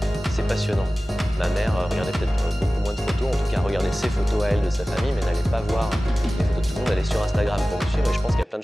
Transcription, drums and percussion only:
0.02 open hi-hat loud
0.14 closed hi-hat soft
0.14 tambourine medium
0.14 high conga loud
0.25 kick loud
0.25 clap loud
0.25 closed hi-hat soft
0.25 tambourine medium
0.38 closed hi-hat soft
0.38 tambourine soft
0.49 open hi-hat loud
0.62 closed hi-hat medium
0.62 tambourine medium
0.73 kick loud
0.73 closed hi-hat medium
0.73 tambourine medium
0.73 high conga medium
0.85 closed hi-hat soft
0.85 tambourine soft
0.96 open hi-hat medium
1.09 closed hi-hat soft
1.09 tambourine medium
1.19 kick loud
1.19 clap loud
1.19 closed hi-hat medium
1.19 tambourine medium
1.33 closed hi-hat soft
1.33 tambourine soft
1.42 open hi-hat loud
1.42 high conga medium
1.56 closed hi-hat medium
1.56 tambourine medium
1.67 kick loud
1.67 closed hi-hat medium
1.67 tambourine medium
1.80 closed hi-hat soft
1.80 tambourine soft
1.91 open hi-hat loud
2.03 closed hi-hat soft
2.03 tambourine medium
2.03 high conga medium
2.14 kick loud
2.14 clap loud
2.14 closed hi-hat medium
2.14 tambourine medium
2.27 closed hi-hat soft
2.27 tambourine soft
2.38 open hi-hat loud
2.51 closed hi-hat medium
2.51 tambourine medium
2.62 kick loud
2.62 closed hi-hat medium
2.62 tambourine medium
2.62 high conga medium
2.74 closed hi-hat soft
2.74 tambourine soft
2.85 open hi-hat loud
2.98 closed hi-hat medium
2.98 tambourine medium
3.09 kick loud
3.09 clap loud
3.09 closed hi-hat medium
3.09 tambourine medium
3.22 closed hi-hat soft
3.22 tambourine soft
3.33 open hi-hat loud
3.33 high conga medium
3.45 closed hi-hat medium
3.45 tambourine medium
3.56 kick loud
3.56 closed hi-hat medium
3.56 tambourine medium
3.69 closed hi-hat soft
3.69 tambourine soft
3.80 open hi-hat medium
3.92 closed hi-hat medium
3.92 tambourine medium
3.92 high conga loud
4.03 kick loud
4.03 clap loud
4.03 closed hi-hat medium
4.03 tambourine medium
4.16 closed hi-hat soft
4.16 tambourine soft
4.27 open hi-hat loud
4.40 closed hi-hat medium
4.40 tambourine medium
4.51 kick loud
4.51 closed hi-hat medium
4.51 tambourine medium
4.51 high conga loud
4.63 closed hi-hat soft
4.63 tambourine soft
4.75 open hi-hat loud
4.87 closed hi-hat medium
4.87 tambourine medium
4.98 kick loud
4.98 clap loud
4.98 closed hi-hat medium
4.98 tambourine medium
5.11 closed hi-hat soft
5.11 tambourine soft
5.22 open hi-hat loud
5.22 high conga medium
5.34 closed hi-hat medium
5.34 tambourine medium
5.45 kick loud
5.45 closed hi-hat medium
5.45 tambourine medium
5.57 closed hi-hat soft
5.57 tambourine soft
5.69 kick medium
5.69 open hi-hat loud
5.81 closed hi-hat medium
5.81 tambourine medium
5.81 high conga medium
5.92 kick loud
5.92 snare medium
5.92 clap loud
5.92 closed hi-hat medium
5.92 tambourine medium
6.05 snare medium
6.05 closed hi-hat soft
6.05 tambourine soft
6.16 open hi-hat loud
6.24 snare loud
6.29 closed hi-hat medium
6.29 tambourine medium
6.40 kick loud
6.40 closed hi-hat medium
6.40 tambourine medium
6.52 closed hi-hat soft
6.52 tambourine soft
6.63 open hi-hat loud
6.63 tambourine medium
6.75 closed hi-hat medium
6.75 tambourine soft
6.87 kick loud
6.87 clap loud
6.87 closed hi-hat medium
6.87 tambourine medium
6.99 closed hi-hat soft
6.99 tambourine soft
7.11 open hi-hat loud
7.11 tambourine medium
7.23 closed hi-hat medium
7.23 tambourine soft
7.34 kick loud
7.34 closed hi-hat medium
7.34 tambourine soft
7.47 cross-stick medium
7.47 closed hi-hat soft
7.47 tambourine soft
7.57 open hi-hat loud
7.57 tambourine medium
7.57 high conga medium
7.70 closed hi-hat medium
7.70 tambourine soft
7.81 kick loud
7.81 clap loud
7.81 closed hi-hat medium
7.81 tambourine medium
7.94 cross-stick medium
7.94 closed hi-hat soft
7.94 tambourine soft
8.05 open hi-hat loud
8.05 tambourine medium
8.05 high conga medium
8.18 closed hi-hat medium
8.18 tambourine soft
8.29 kick loud
8.29 closed hi-hat medium
8.29 tambourine medium

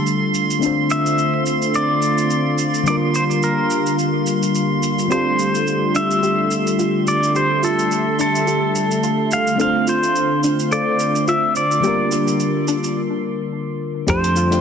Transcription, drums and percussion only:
0.07 shaker soft
0.35 shaker medium
0.50 shaker soft
0.62 shaker soft
0.90 shaker medium
1.06 shaker soft
1.18 shaker soft
1.46 shaker medium
1.62 shaker soft
1.74 shaker soft
2.02 shaker medium
2.18 shaker soft
2.30 shaker soft
2.59 shaker medium
2.74 shaker soft
2.87 shaker soft
3.15 shaker medium
3.31 shaker soft
3.43 shaker soft
3.71 shaker medium
3.87 shaker soft
3.99 shaker soft
4.27 shaker medium
4.43 shaker soft
4.55 shaker soft
4.83 shaker medium
4.99 shaker soft
5.11 shaker soft
5.39 shaker medium
5.55 shaker soft
5.67 shaker soft
5.95 shaker medium
6.11 shaker soft
6.23 shaker soft
6.51 shaker medium
6.67 shaker soft
6.79 shaker soft
7.07 shaker medium
7.23 shaker soft
7.35 shaker soft
7.63 shaker medium
7.79 shaker soft
7.91 shaker soft
8.20 shaker medium
8.35 shaker soft
8.48 shaker soft
8.76 shaker medium
8.91 shaker soft
9.03 shaker soft
9.32 shaker medium
9.47 shaker soft
9.60 shaker soft
9.87 shaker medium
10.04 shaker soft
10.16 shaker soft
10.44 shaker medium
10.60 shaker soft
10.72 shaker soft
11.00 shaker medium
11.16 shaker soft
11.28 shaker soft
11.56 shaker medium
11.72 shaker soft
11.84 shaker soft
12.12 shaker medium
12.28 shaker soft
12.40 shaker soft
12.68 shaker medium
12.84 shaker soft
14.08 kick loud
14.08 open hi-hat medium
14.08 shaker soft
14.24 open hi-hat soft
14.24 shaker soft
14.36 shaker medium
14.52 open hi-hat soft
14.52 shaker soft

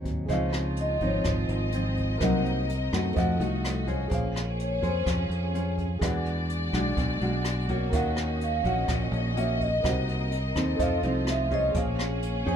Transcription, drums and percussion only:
0.05 kick soft
0.05 closed hi-hat soft
0.29 kick medium
0.29 closed hi-hat soft
0.53 cross-stick medium
0.53 closed hi-hat soft
0.76 closed hi-hat soft
1.01 kick soft
1.01 closed hi-hat soft
1.24 kick medium
1.24 cross-stick medium
1.24 closed hi-hat soft
1.48 closed hi-hat soft
1.72 closed hi-hat soft
1.97 kick soft
1.97 closed hi-hat soft
2.21 kick medium
2.21 cross-stick medium
2.21 closed hi-hat soft
2.45 closed hi-hat soft
2.69 closed hi-hat soft
2.93 kick soft
2.93 cross-stick medium
2.93 closed hi-hat soft
3.17 kick medium
3.17 closed hi-hat soft
3.41 closed hi-hat soft
3.65 cross-stick medium
3.65 closed hi-hat soft
3.87 kick soft
3.87 closed hi-hat soft
4.11 kick medium
4.11 closed hi-hat soft
4.36 cross-stick medium
4.36 closed hi-hat soft
4.59 closed hi-hat soft
4.83 kick soft
4.83 closed hi-hat soft
5.06 kick medium
5.06 cross-stick medium
5.06 closed hi-hat soft
5.31 closed hi-hat soft
5.55 closed hi-hat soft
5.78 kick soft
5.78 closed hi-hat soft
6.02 kick medium
6.02 cross-stick medium
6.02 closed hi-hat soft
6.26 closed hi-hat soft
6.50 closed hi-hat soft
6.73 kick soft
6.73 cross-stick medium
6.73 closed hi-hat soft
6.97 kick medium
6.97 closed hi-hat soft
7.21 closed hi-hat soft
7.44 cross-stick medium
7.44 closed hi-hat soft
7.68 kick soft
7.68 closed hi-hat soft
7.93 kick medium
7.93 closed hi-hat soft
8.16 cross-stick medium
8.16 closed hi-hat soft
8.41 closed hi-hat soft
8.65 kick soft
8.65 closed hi-hat soft
8.88 kick medium
8.88 cross-stick medium
8.88 closed hi-hat soft
9.13 closed hi-hat soft
9.37 closed hi-hat soft
9.60 kick soft
9.60 closed hi-hat soft
9.84 kick medium
9.84 cross-stick medium
9.84 closed hi-hat soft
10.08 closed hi-hat soft
10.32 closed hi-hat soft
10.56 kick soft
10.56 cross-stick medium
10.56 closed hi-hat soft
10.79 kick medium
10.79 closed hi-hat soft
11.03 closed hi-hat soft
11.27 cross-stick medium
11.27 closed hi-hat soft
11.51 kick soft
11.51 closed hi-hat soft
11.74 kick medium
11.74 closed hi-hat soft
11.99 cross-stick medium
11.99 closed hi-hat soft
12.22 closed hi-hat soft
12.46 kick soft
12.46 closed hi-hat soft

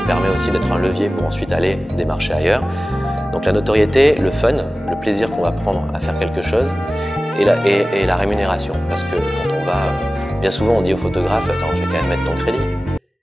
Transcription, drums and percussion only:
0.07 shaker soft
0.20 shaker medium
0.34 shaker medium
0.49 shaker soft
0.63 shaker soft
0.76 shaker medium
0.91 shaker medium
1.05 shaker medium
1.34 shaker soft

